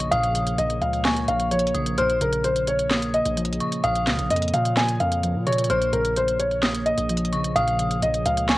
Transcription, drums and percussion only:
0.00 closed hi-hat medium
0.12 closed hi-hat medium
0.23 closed hi-hat medium
0.35 closed hi-hat medium
0.47 closed hi-hat medium
0.58 closed hi-hat medium
0.70 closed hi-hat medium
0.82 closed hi-hat medium
0.93 closed hi-hat medium
1.05 snare loud
1.05 clap medium
1.05 closed hi-hat medium
1.17 closed hi-hat medium
1.28 closed hi-hat medium
1.40 closed hi-hat medium
1.51 closed hi-hat medium
1.59 closed hi-hat medium
1.67 closed hi-hat soft
1.75 closed hi-hat medium
1.86 closed hi-hat medium
1.98 closed hi-hat medium
2.10 closed hi-hat medium
2.21 closed hi-hat medium
2.33 closed hi-hat medium
2.44 closed hi-hat medium
2.56 closed hi-hat medium
2.67 closed hi-hat medium
2.79 closed hi-hat medium
2.91 snare loud
2.91 clap medium
2.91 closed hi-hat medium
3.02 closed hi-hat medium
3.14 closed hi-hat medium
3.26 closed hi-hat medium
3.37 closed hi-hat medium
3.45 closed hi-hat medium
3.53 closed hi-hat soft
3.61 closed hi-hat soft
3.72 closed hi-hat medium
3.84 closed hi-hat medium
3.96 closed hi-hat soft
4.07 snare loud
4.07 clap medium
4.07 closed hi-hat medium
4.19 closed hi-hat medium
4.30 closed hi-hat medium
4.36 closed hi-hat medium
4.42 closed hi-hat medium
4.48 closed hi-hat soft
4.54 closed hi-hat medium
4.65 closed hi-hat medium
4.77 snare loud
4.77 clap medium
4.77 closed hi-hat medium
4.89 closed hi-hat medium
5.00 closed hi-hat medium
5.12 closed hi-hat medium
5.23 closed hi-hat medium
5.47 closed hi-hat medium
5.52 closed hi-hat medium
5.58 closed hi-hat medium
5.64 closed hi-hat medium
5.70 closed hi-hat medium
5.82 closed hi-hat medium
5.93 closed hi-hat medium
6.05 closed hi-hat medium
6.16 closed hi-hat medium
6.28 closed hi-hat soft
6.40 closed hi-hat medium
6.51 closed hi-hat medium
6.63 snare loud
6.63 clap medium
6.63 closed hi-hat medium
6.75 closed hi-hat medium
6.86 closed hi-hat medium
6.98 closed hi-hat medium
7.09 closed hi-hat medium
7.17 closed hi-hat medium
7.25 closed hi-hat soft
7.33 closed hi-hat medium
7.44 closed hi-hat medium
7.56 closed hi-hat medium
7.68 closed hi-hat soft
7.79 closed hi-hat medium
7.91 closed hi-hat medium
8.02 closed hi-hat medium
8.14 closed hi-hat medium
8.26 closed hi-hat medium
8.37 closed hi-hat medium
8.49 snare loud
8.49 clap medium
8.49 closed hi-hat medium

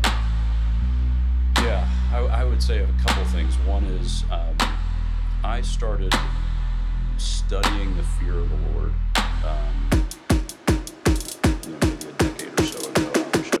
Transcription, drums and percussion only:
0.05 clap medium
1.57 clap medium
3.09 clap medium
4.61 clap medium
6.13 clap medium
7.64 clap medium
9.16 clap medium
9.92 kick medium
9.92 snare soft
9.92 closed hi-hat medium
10.11 closed hi-hat medium
10.30 kick medium
10.30 snare soft
10.30 closed hi-hat medium
10.49 closed hi-hat medium
10.68 kick medium
10.68 snare medium
10.68 closed hi-hat medium
10.87 closed hi-hat medium
11.06 kick medium
11.06 snare medium
11.06 closed hi-hat medium
11.16 closed hi-hat soft
11.20 closed hi-hat medium
11.25 closed hi-hat soft
11.28 closed hi-hat medium
11.32 closed hi-hat medium
11.44 kick loud
11.44 snare medium
11.44 closed hi-hat medium
11.63 closed hi-hat medium
11.82 kick medium
11.82 snare medium
11.82 closed hi-hat medium
12.01 closed hi-hat medium
12.20 kick loud
12.20 snare medium
12.20 closed hi-hat medium
12.39 closed hi-hat medium
12.58 kick medium
12.58 snare medium
12.58 closed hi-hat medium
12.68 closed hi-hat soft
12.72 closed hi-hat medium
12.77 closed hi-hat soft
12.80 closed hi-hat medium
12.83 closed hi-hat medium
12.96 kick medium
12.96 snare medium
12.96 closed hi-hat medium
13.15 snare medium
13.15 closed hi-hat medium
13.34 kick loud
13.34 snare medium
13.34 closed hi-hat medium
13.53 snare medium
13.53 closed hi-hat medium

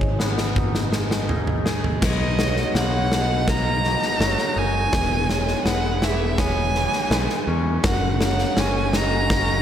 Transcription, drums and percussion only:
0.01 kick soft
0.20 snare soft
0.38 snare soft
0.56 kick medium
0.56 mid tom medium
0.75 snare soft
0.93 snare medium
1.11 snare medium
1.29 floor tom medium
1.47 floor tom medium
1.66 snare medium
1.84 floor tom medium
2.02 kick medium
2.02 snare medium
2.02 crash medium
2.39 snare medium
2.57 snare soft
2.75 snare medium
3.12 snare medium
3.48 kick medium
3.48 snare medium
3.84 snare soft
4.02 snare soft
4.21 snare medium
4.38 snare soft
4.93 kick medium
4.93 snare medium
5.30 snare medium
5.48 snare soft
5.66 snare medium
6.02 snare medium
6.38 kick medium
6.38 snare medium
6.75 snare soft
6.93 snare soft
7.11 snare medium
7.30 snare soft
7.84 kick medium
7.84 snare medium
8.21 snare medium
8.39 snare soft
8.57 snare medium
8.93 snare medium
9.30 kick medium
9.30 snare medium

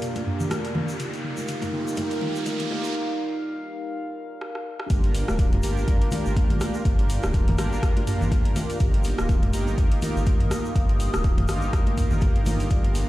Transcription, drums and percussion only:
0.02 closed hi-hat medium
0.02 mid tom medium
0.02 shaker medium
0.15 closed hi-hat soft
0.15 high conga loud
0.15 shaker soft
0.26 mid tom medium
0.40 mid tom medium
0.40 low conga loud
0.40 shaker medium
0.51 cross-stick loud
0.51 closed hi-hat medium
0.51 high conga medium
0.51 shaker medium
0.65 closed hi-hat soft
0.65 shaker soft
0.75 mid tom medium
0.75 high conga loud
0.75 low conga loud
0.89 shaker medium
1.00 closed hi-hat medium
1.00 mid tom medium
1.00 shaker medium
1.14 closed hi-hat soft
1.14 shaker soft
1.24 mid tom medium
1.37 high conga medium
1.37 shaker medium
1.48 closed hi-hat medium
1.48 mid tom medium
1.48 shaker medium
1.62 closed hi-hat soft
1.62 mid tom medium
1.62 high conga loud
1.62 shaker soft
1.73 mid tom medium
1.88 shaker medium
1.97 closed hi-hat medium
1.97 mid tom medium
1.97 high conga loud
1.97 shaker medium
2.11 closed hi-hat soft
2.11 shaker soft
2.21 mid tom medium
2.21 high conga loud
2.21 low conga medium
2.35 shaker medium
2.46 closed hi-hat medium
2.46 mid tom medium
2.46 high conga loud
2.46 shaker medium
2.59 closed hi-hat soft
2.59 low conga medium
2.59 shaker soft
2.70 mid tom medium
2.70 high conga loud
2.84 shaker medium
4.41 cross-stick medium
4.55 cross-stick medium
4.80 cross-stick medium
4.90 kick loud
4.90 closed hi-hat medium
4.90 shaker soft
5.04 closed hi-hat soft
5.15 open hi-hat medium
5.15 shaker medium
5.28 cross-stick medium
5.28 high conga medium
5.28 shaker medium
5.39 kick loud
5.39 closed hi-hat medium
5.39 shaker soft
5.53 closed hi-hat soft
5.53 mid tom medium
5.53 high conga loud
5.63 open hi-hat medium
5.63 shaker medium
5.77 shaker medium
5.88 kick loud
5.88 closed hi-hat medium
5.88 mid tom medium
5.88 high conga loud
5.88 shaker soft
6.02 closed hi-hat soft
6.11 open hi-hat medium
6.11 high conga loud
6.11 low conga loud
6.11 shaker medium
6.26 shaker medium
6.36 kick loud
6.36 closed hi-hat medium
6.36 high conga medium
6.36 shaker soft
6.50 closed hi-hat soft
6.50 low conga medium
6.61 cross-stick medium
6.61 open hi-hat loud
6.61 high conga loud
6.61 shaker loud
6.74 shaker medium
6.85 kick loud
6.85 closed hi-hat medium
6.85 shaker soft
6.99 closed hi-hat soft
7.10 open hi-hat loud
7.10 shaker loud
7.23 cross-stick loud
7.23 high conga medium
7.23 shaker medium
7.33 kick loud
7.33 closed hi-hat medium
7.33 shaker soft
7.48 closed hi-hat soft
7.48 mid tom medium
7.48 high conga loud
7.48 low conga loud
7.58 cross-stick medium
7.58 open hi-hat medium
7.58 shaker medium
7.73 shaker medium
7.83 kick loud
7.83 cross-stick medium
7.83 closed hi-hat medium
7.83 shaker soft
7.97 closed hi-hat soft
7.97 high conga loud
8.07 mid tom medium
8.07 open hi-hat medium
8.07 shaker medium
8.21 low conga loud
8.21 shaker medium
8.31 kick loud
8.31 closed hi-hat medium
8.31 high conga loud
8.31 shaker soft
8.45 closed hi-hat soft
8.56 open hi-hat medium
8.56 high conga loud
8.56 low conga loud
8.56 shaker medium
8.70 open hi-hat medium
8.70 shaker medium
8.80 kick loud
8.80 closed hi-hat medium
8.80 shaker soft
8.94 closed hi-hat soft
9.04 open hi-hat medium
9.04 shaker medium
9.18 cross-stick loud
9.18 high conga medium
9.18 shaker medium
9.29 kick loud
9.29 closed hi-hat medium
9.29 shaker soft
9.43 closed hi-hat soft
9.43 mid tom medium
9.43 high conga loud
9.53 open hi-hat medium
9.53 shaker loud
9.67 shaker medium
9.78 kick loud
9.78 closed hi-hat medium
9.78 mid tom medium
9.78 high conga loud
9.78 shaker soft
9.92 closed hi-hat soft
10.02 open hi-hat medium
10.02 high conga loud
10.02 low conga medium
10.02 shaker medium
10.17 shaker medium
10.26 kick loud
10.26 closed hi-hat medium
10.26 high conga medium
10.26 shaker soft
10.40 closed hi-hat soft
10.40 low conga medium
10.50 cross-stick medium
10.50 open hi-hat medium
10.50 high conga loud
10.50 shaker loud
10.65 shaker medium
10.75 kick loud
10.75 closed hi-hat medium
10.75 shaker soft
10.89 closed hi-hat soft
11.00 open hi-hat medium
11.00 shaker medium
11.14 cross-stick loud
11.14 closed hi-hat soft
11.14 high conga medium
11.14 shaker medium
11.24 kick loud
11.24 closed hi-hat medium
11.24 shaker soft
11.38 closed hi-hat soft
11.38 mid tom medium
11.38 high conga loud
11.38 low conga loud
11.48 cross-stick medium
11.48 open hi-hat medium
11.48 shaker medium
11.61 shaker medium
11.73 kick loud
11.73 cross-stick medium
11.73 closed hi-hat medium
11.73 shaker soft
11.87 closed hi-hat soft
11.87 high conga loud
11.97 kick medium
11.97 mid tom medium
11.97 open hi-hat medium
11.97 shaker loud
12.11 low conga loud
12.11 shaker medium
12.21 kick loud
12.21 closed hi-hat medium
12.21 high conga medium
12.21 shaker soft
12.36 closed hi-hat soft
12.46 open hi-hat medium
12.46 high conga loud
12.46 low conga medium
12.46 shaker loud
12.60 open hi-hat medium
12.60 shaker medium
12.70 kick loud
12.70 closed hi-hat medium
12.70 shaker soft
12.84 closed hi-hat soft
12.95 open hi-hat medium
12.95 shaker loud

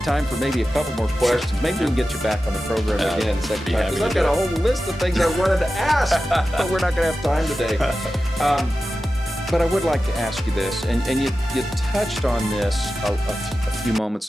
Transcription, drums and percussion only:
0.08 kick loud
0.08 closed hi-hat medium
0.19 closed hi-hat medium
0.31 open hi-hat loud
0.42 closed hi-hat medium
0.53 kick loud
0.53 clap loud
0.53 closed hi-hat medium
0.64 closed hi-hat medium
0.75 open hi-hat loud
0.87 closed hi-hat medium
0.98 kick loud
0.98 closed hi-hat medium
1.09 clap soft
1.09 closed hi-hat medium
1.20 open hi-hat loud
1.31 closed hi-hat medium
1.43 kick loud
1.43 clap loud
1.43 closed hi-hat medium
1.54 closed hi-hat medium
1.65 open hi-hat loud
1.76 closed hi-hat medium
1.87 kick loud
1.87 closed hi-hat medium
1.98 closed hi-hat medium
2.09 open hi-hat loud
2.21 closed hi-hat medium
2.32 kick loud
2.32 clap loud
2.32 closed hi-hat medium
2.43 closed hi-hat medium
2.54 open hi-hat loud
2.66 closed hi-hat medium
2.77 kick loud
2.77 snare medium
2.77 closed hi-hat medium
2.88 snare medium
2.88 closed hi-hat medium
2.99 snare medium
2.99 open hi-hat loud
3.10 snare medium
3.10 closed hi-hat medium
3.21 kick loud
3.21 snare medium
3.21 clap loud
3.21 closed hi-hat medium
3.33 closed hi-hat medium
3.44 snare loud
3.44 open hi-hat loud
3.55 snare medium
3.55 closed hi-hat medium
3.66 kick loud
3.66 closed hi-hat medium
3.78 closed hi-hat medium
3.89 open hi-hat loud
4.00 closed hi-hat medium
4.11 kick loud
4.11 clap loud
4.11 closed hi-hat medium
4.22 closed hi-hat medium
4.34 open hi-hat loud
4.45 closed hi-hat medium
4.56 kick loud
4.56 closed hi-hat medium
4.67 clap soft
4.67 closed hi-hat medium
4.78 open hi-hat loud
4.89 closed hi-hat medium
5.01 kick loud
5.01 clap loud
5.01 closed hi-hat medium
5.12 closed hi-hat medium
5.23 open hi-hat loud
5.34 closed hi-hat medium
5.45 kick loud
5.45 closed hi-hat medium
5.57 closed hi-hat medium
5.68 open hi-hat loud
5.79 closed hi-hat medium
5.90 kick loud
5.90 clap loud
5.90 closed hi-hat medium
6.01 closed hi-hat medium
6.13 open hi-hat loud
6.24 closed hi-hat medium
6.35 kick loud
6.35 closed hi-hat medium
6.46 clap soft
6.46 closed hi-hat medium
6.57 open hi-hat loud
6.69 closed hi-hat medium
6.80 kick loud
6.80 clap loud
6.80 closed hi-hat medium
6.91 closed hi-hat medium
7.02 open hi-hat loud
7.13 closed hi-hat medium
7.25 kick loud
7.25 closed hi-hat medium
7.36 closed hi-hat medium
7.47 open hi-hat loud
7.58 closed hi-hat medium
7.69 kick loud
7.69 clap loud
7.69 closed hi-hat medium
7.81 closed hi-hat medium
7.92 open hi-hat loud
8.03 closed hi-hat medium
8.14 kick loud
8.14 closed hi-hat medium
8.25 clap soft
8.25 closed hi-hat medium
8.37 open hi-hat loud
8.48 closed hi-hat medium
8.59 kick loud
8.59 clap loud
8.59 closed hi-hat medium
8.70 closed hi-hat medium
8.81 open hi-hat loud
8.93 closed hi-hat medium
9.04 kick loud
9.04 closed hi-hat medium
9.15 closed hi-hat medium
9.26 open hi-hat loud
9.37 closed hi-hat medium
9.48 kick loud
9.48 clap loud
9.48 closed hi-hat medium
9.60 closed hi-hat medium
9.71 open hi-hat loud
9.82 closed hi-hat medium
9.93 kick loud
9.93 closed hi-hat medium
10.04 clap soft
10.04 closed hi-hat medium
10.15 open hi-hat loud
10.27 closed hi-hat medium
10.38 kick loud
10.38 clap loud
10.38 closed hi-hat medium
10.49 closed hi-hat medium
10.60 open hi-hat loud
10.71 closed hi-hat medium
10.83 kick loud
10.83 closed hi-hat medium
10.83 ride medium
10.94 closed hi-hat medium
11.05 open hi-hat loud
11.05 ride medium
11.16 closed hi-hat medium
11.27 kick loud
11.27 clap loud
11.27 closed hi-hat medium
11.27 ride medium
11.39 closed hi-hat medium
11.50 open hi-hat loud
11.50 ride medium
11.61 closed hi-hat medium
11.72 kick loud
11.72 closed hi-hat medium
11.72 ride medium
11.84 clap soft
11.84 closed hi-hat medium
11.95 open hi-hat loud
11.95 ride medium
12.06 closed hi-hat medium
12.17 kick loud
12.17 clap loud
12.17 closed hi-hat medium
12.17 ride medium
12.28 closed hi-hat medium
12.39 open hi-hat loud
12.39 ride medium
12.51 closed hi-hat medium
12.62 kick loud
12.62 closed hi-hat medium
12.62 ride medium
12.73 closed hi-hat medium
12.84 open hi-hat loud
12.84 ride medium
12.96 closed hi-hat medium
13.07 kick loud
13.07 clap loud
13.07 closed hi-hat medium
13.07 ride medium
13.18 closed hi-hat medium
13.29 open hi-hat loud
13.29 ride medium
13.40 closed hi-hat medium
13.51 kick loud
13.51 closed hi-hat medium
13.51 ride medium
13.63 clap soft
13.63 closed hi-hat medium
13.74 open hi-hat loud
13.74 ride medium
13.85 closed hi-hat medium

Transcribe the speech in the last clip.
time for maybe a couple more questions. Maybe we can get you back on the program Uh, again a second be time because I've got a whole list of things I wanted to ask, but we're not going to have time today. Um, but I would like to ask you this, and, and you, you touched on this a, a, few, a few moments